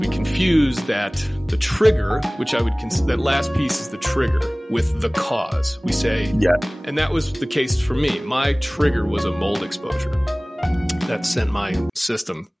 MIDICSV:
0, 0, Header, 1, 6, 480
1, 0, Start_track
1, 0, Tempo, 731707
1, 16, Time_signature, 4, 2, 24, 8
1, 7804, End_track
2, 0, Start_track
2, 0, Title_t, "Upright piano"
2, 0, Program_c, 0, 0
2, 2178, Note_on_c, 0, 73, 114
2, 2655, Note_on_c, 0, 72, 98
2, 2672, Note_off_c, 0, 73, 0
2, 2879, Note_off_c, 0, 72, 0
2, 2891, Note_on_c, 0, 70, 86
2, 3373, Note_on_c, 0, 73, 91
2, 3388, Note_off_c, 0, 70, 0
2, 3742, Note_off_c, 0, 73, 0
2, 6019, Note_on_c, 0, 73, 97
2, 6494, Note_on_c, 0, 72, 83
2, 6512, Note_off_c, 0, 73, 0
2, 6735, Note_on_c, 0, 75, 87
2, 6742, Note_off_c, 0, 72, 0
2, 6942, Note_on_c, 0, 77, 69
2, 6949, Note_off_c, 0, 75, 0
2, 6974, Note_on_c, 0, 78, 98
2, 6976, Note_off_c, 0, 77, 0
2, 7429, Note_off_c, 0, 78, 0
2, 7804, End_track
3, 0, Start_track
3, 0, Title_t, "Tine electric piano"
3, 0, Program_c, 1, 4
3, 4816, Note_on_c, 1, 65, 71
3, 4962, Note_off_c, 1, 65, 0
3, 4969, Note_on_c, 1, 66, 85
3, 5198, Note_off_c, 1, 66, 0
3, 5210, Note_on_c, 1, 70, 87
3, 5292, Note_off_c, 1, 70, 0
3, 5297, Note_on_c, 1, 68, 87
3, 5443, Note_off_c, 1, 68, 0
3, 5452, Note_on_c, 1, 72, 67
3, 5761, Note_off_c, 1, 72, 0
3, 7804, End_track
4, 0, Start_track
4, 0, Title_t, "Felt piano"
4, 0, Program_c, 2, 0
4, 0, Control_c, 2, 64, 127
4, 0, Note_on_c, 2, 54, 73
4, 10, Note_on_c, 2, 58, 70
4, 24, Control_c, 2, 64, 0
4, 31, Note_on_c, 2, 59, 59
4, 54, Note_on_c, 2, 63, 84
4, 74, Note_on_c, 2, 60, 74
4, 79, Note_off_c, 2, 59, 0
4, 122, Control_c, 2, 64, 127
4, 1215, Note_on_c, 2, 75, 63
4, 1359, Note_off_c, 2, 75, 0
4, 1380, Note_on_c, 2, 78, 74
4, 1456, Note_off_c, 2, 78, 0
4, 1471, Note_on_c, 2, 80, 71
4, 1608, Note_off_c, 2, 80, 0
4, 1632, Note_on_c, 2, 82, 66
4, 1895, Note_off_c, 2, 54, 0
4, 1906, Note_on_c, 2, 54, 73
4, 1907, Note_off_c, 2, 58, 0
4, 1925, Note_off_c, 2, 82, 0
4, 1928, Note_on_c, 2, 58, 65
4, 1929, Note_off_c, 2, 63, 0
4, 1939, Note_off_c, 2, 60, 0
4, 1945, Control_c, 2, 64, 0
4, 1949, Note_on_c, 2, 61, 65
4, 1972, Note_on_c, 2, 64, 67
4, 2009, Note_off_c, 2, 64, 0
4, 2014, Note_on_c, 2, 65, 76
4, 2068, Control_c, 2, 64, 127
4, 3815, Note_off_c, 2, 54, 0
4, 3826, Note_off_c, 2, 58, 0
4, 3827, Note_on_c, 2, 54, 73
4, 3837, Note_off_c, 2, 61, 0
4, 3849, Note_on_c, 2, 58, 72
4, 3866, Control_c, 2, 64, 0
4, 3869, Note_off_c, 2, 65, 0
4, 3870, Note_on_c, 2, 60, 71
4, 3893, Note_on_c, 2, 63, 83
4, 3996, Control_c, 2, 64, 127
4, 5735, Note_off_c, 2, 54, 0
4, 5747, Note_off_c, 2, 58, 0
4, 5755, Note_on_c, 2, 53, 65
4, 5757, Note_off_c, 2, 60, 0
4, 5769, Note_off_c, 2, 63, 0
4, 5778, Note_on_c, 2, 58, 75
4, 5784, Control_c, 2, 64, 0
4, 5799, Note_on_c, 2, 54, 84
4, 5799, Note_on_c, 2, 61, 77
4, 5821, Note_off_c, 2, 53, 0
4, 5822, Note_on_c, 2, 65, 80
4, 5884, Control_c, 2, 64, 127
4, 6953, Note_off_c, 2, 58, 0
4, 6964, Note_off_c, 2, 54, 0
4, 6964, Note_off_c, 2, 61, 0
4, 6976, Note_off_c, 2, 65, 0
4, 6977, Note_on_c, 2, 54, 45
4, 6989, Note_on_c, 2, 58, 41
4, 7000, Note_on_c, 2, 61, 47
4, 7011, Note_on_c, 2, 53, 55
4, 7657, Note_off_c, 2, 54, 0
4, 7667, Note_on_c, 2, 54, 77
4, 7680, Note_off_c, 2, 58, 0
4, 7690, Note_on_c, 2, 58, 64
4, 7702, Note_off_c, 2, 61, 0
4, 7706, Control_c, 2, 64, 0
4, 7712, Note_on_c, 2, 61, 71
4, 7714, Note_off_c, 2, 53, 0
4, 7734, Note_on_c, 2, 65, 83
4, 7804, Note_off_c, 2, 54, 0
4, 7804, Note_off_c, 2, 58, 0
4, 7804, Note_off_c, 2, 61, 0
4, 7804, Note_off_c, 2, 65, 0
4, 7804, End_track
5, 0, Start_track
5, 0, Title_t, "Fingered electric bass"
5, 0, Program_c, 3, 33
5, 25, Note_on_c, 3, 32, 103
5, 453, Note_off_c, 3, 32, 0
5, 744, Note_on_c, 3, 30, 74
5, 957, Note_off_c, 3, 30, 0
5, 1216, Note_on_c, 3, 32, 82
5, 1432, Note_off_c, 3, 32, 0
5, 1940, Note_on_c, 3, 39, 95
5, 2370, Note_off_c, 3, 39, 0
5, 2663, Note_on_c, 3, 37, 80
5, 2876, Note_off_c, 3, 37, 0
5, 3136, Note_on_c, 3, 39, 92
5, 3352, Note_off_c, 3, 39, 0
5, 3864, Note_on_c, 3, 32, 113
5, 4292, Note_off_c, 3, 32, 0
5, 4585, Note_on_c, 3, 30, 79
5, 4797, Note_off_c, 3, 30, 0
5, 5056, Note_on_c, 3, 32, 76
5, 5272, Note_off_c, 3, 32, 0
5, 5779, Note_on_c, 3, 39, 108
5, 6210, Note_off_c, 3, 39, 0
5, 6502, Note_on_c, 3, 37, 82
5, 6715, Note_off_c, 3, 37, 0
5, 6977, Note_on_c, 3, 39, 87
5, 7193, Note_off_c, 3, 39, 0
5, 7703, Note_on_c, 3, 39, 110
5, 7804, Note_off_c, 3, 39, 0
5, 7804, End_track
6, 0, Start_track
6, 0, Title_t, "Drums"
6, 23, Note_on_c, 9, 42, 73
6, 88, Note_off_c, 9, 42, 0
6, 266, Note_on_c, 9, 42, 54
6, 331, Note_off_c, 9, 42, 0
6, 505, Note_on_c, 9, 42, 85
6, 511, Note_on_c, 9, 39, 77
6, 512, Note_on_c, 9, 38, 98
6, 571, Note_off_c, 9, 42, 0
6, 577, Note_off_c, 9, 38, 0
6, 577, Note_off_c, 9, 39, 0
6, 745, Note_on_c, 9, 42, 59
6, 811, Note_off_c, 9, 42, 0
6, 976, Note_on_c, 9, 36, 88
6, 981, Note_on_c, 9, 42, 77
6, 1042, Note_off_c, 9, 36, 0
6, 1046, Note_off_c, 9, 42, 0
6, 1145, Note_on_c, 9, 38, 30
6, 1211, Note_off_c, 9, 38, 0
6, 1213, Note_on_c, 9, 36, 85
6, 1223, Note_on_c, 9, 42, 55
6, 1278, Note_off_c, 9, 36, 0
6, 1289, Note_off_c, 9, 42, 0
6, 1460, Note_on_c, 9, 42, 89
6, 1470, Note_on_c, 9, 39, 77
6, 1471, Note_on_c, 9, 38, 106
6, 1526, Note_off_c, 9, 42, 0
6, 1536, Note_off_c, 9, 39, 0
6, 1537, Note_off_c, 9, 38, 0
6, 1701, Note_on_c, 9, 42, 47
6, 1703, Note_on_c, 9, 36, 91
6, 1766, Note_off_c, 9, 42, 0
6, 1769, Note_off_c, 9, 36, 0
6, 1936, Note_on_c, 9, 36, 111
6, 1939, Note_on_c, 9, 42, 69
6, 2002, Note_off_c, 9, 36, 0
6, 2005, Note_off_c, 9, 42, 0
6, 2183, Note_on_c, 9, 42, 57
6, 2249, Note_off_c, 9, 42, 0
6, 2423, Note_on_c, 9, 42, 84
6, 2429, Note_on_c, 9, 39, 82
6, 2430, Note_on_c, 9, 38, 105
6, 2489, Note_off_c, 9, 42, 0
6, 2495, Note_off_c, 9, 38, 0
6, 2495, Note_off_c, 9, 39, 0
6, 2665, Note_on_c, 9, 42, 57
6, 2730, Note_off_c, 9, 42, 0
6, 2807, Note_on_c, 9, 36, 97
6, 2872, Note_off_c, 9, 36, 0
6, 2899, Note_on_c, 9, 42, 73
6, 2965, Note_off_c, 9, 42, 0
6, 3132, Note_on_c, 9, 36, 85
6, 3144, Note_on_c, 9, 42, 53
6, 3198, Note_off_c, 9, 36, 0
6, 3210, Note_off_c, 9, 42, 0
6, 3380, Note_on_c, 9, 42, 91
6, 3390, Note_on_c, 9, 38, 104
6, 3390, Note_on_c, 9, 39, 83
6, 3445, Note_off_c, 9, 42, 0
6, 3455, Note_off_c, 9, 39, 0
6, 3456, Note_off_c, 9, 38, 0
6, 3618, Note_on_c, 9, 42, 46
6, 3622, Note_on_c, 9, 36, 93
6, 3683, Note_off_c, 9, 42, 0
6, 3688, Note_off_c, 9, 36, 0
6, 3859, Note_on_c, 9, 42, 74
6, 3924, Note_off_c, 9, 42, 0
6, 4102, Note_on_c, 9, 42, 56
6, 4168, Note_off_c, 9, 42, 0
6, 4343, Note_on_c, 9, 42, 83
6, 4348, Note_on_c, 9, 39, 80
6, 4349, Note_on_c, 9, 38, 99
6, 4408, Note_off_c, 9, 42, 0
6, 4414, Note_off_c, 9, 39, 0
6, 4415, Note_off_c, 9, 38, 0
6, 4583, Note_on_c, 9, 42, 62
6, 4649, Note_off_c, 9, 42, 0
6, 4819, Note_on_c, 9, 42, 74
6, 4885, Note_off_c, 9, 42, 0
6, 5052, Note_on_c, 9, 36, 85
6, 5063, Note_on_c, 9, 42, 55
6, 5118, Note_off_c, 9, 36, 0
6, 5129, Note_off_c, 9, 42, 0
6, 5300, Note_on_c, 9, 42, 90
6, 5310, Note_on_c, 9, 39, 84
6, 5311, Note_on_c, 9, 38, 103
6, 5365, Note_off_c, 9, 42, 0
6, 5376, Note_off_c, 9, 38, 0
6, 5376, Note_off_c, 9, 39, 0
6, 5540, Note_on_c, 9, 42, 49
6, 5543, Note_on_c, 9, 36, 90
6, 5605, Note_off_c, 9, 42, 0
6, 5608, Note_off_c, 9, 36, 0
6, 5776, Note_on_c, 9, 36, 110
6, 5780, Note_on_c, 9, 42, 77
6, 5842, Note_off_c, 9, 36, 0
6, 5845, Note_off_c, 9, 42, 0
6, 6025, Note_on_c, 9, 42, 56
6, 6091, Note_off_c, 9, 42, 0
6, 6266, Note_on_c, 9, 42, 82
6, 6271, Note_on_c, 9, 39, 80
6, 6272, Note_on_c, 9, 38, 102
6, 6331, Note_off_c, 9, 42, 0
6, 6337, Note_off_c, 9, 38, 0
6, 6337, Note_off_c, 9, 39, 0
6, 6507, Note_on_c, 9, 42, 56
6, 6572, Note_off_c, 9, 42, 0
6, 6648, Note_on_c, 9, 36, 100
6, 6713, Note_off_c, 9, 36, 0
6, 6742, Note_on_c, 9, 42, 79
6, 6807, Note_off_c, 9, 42, 0
6, 6974, Note_on_c, 9, 36, 85
6, 6986, Note_on_c, 9, 42, 57
6, 7039, Note_off_c, 9, 36, 0
6, 7051, Note_off_c, 9, 42, 0
6, 7221, Note_on_c, 9, 42, 90
6, 7231, Note_on_c, 9, 39, 84
6, 7232, Note_on_c, 9, 38, 102
6, 7287, Note_off_c, 9, 42, 0
6, 7297, Note_off_c, 9, 38, 0
6, 7297, Note_off_c, 9, 39, 0
6, 7460, Note_on_c, 9, 42, 46
6, 7464, Note_on_c, 9, 36, 92
6, 7526, Note_off_c, 9, 42, 0
6, 7529, Note_off_c, 9, 36, 0
6, 7701, Note_on_c, 9, 42, 76
6, 7767, Note_off_c, 9, 42, 0
6, 7804, End_track
0, 0, End_of_file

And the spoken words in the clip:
we confuse that the trigger, which I would consider that last piece is the trigger with the cause. We say, yeah. And that was the case for me. My trigger was a mold exposure that sent my system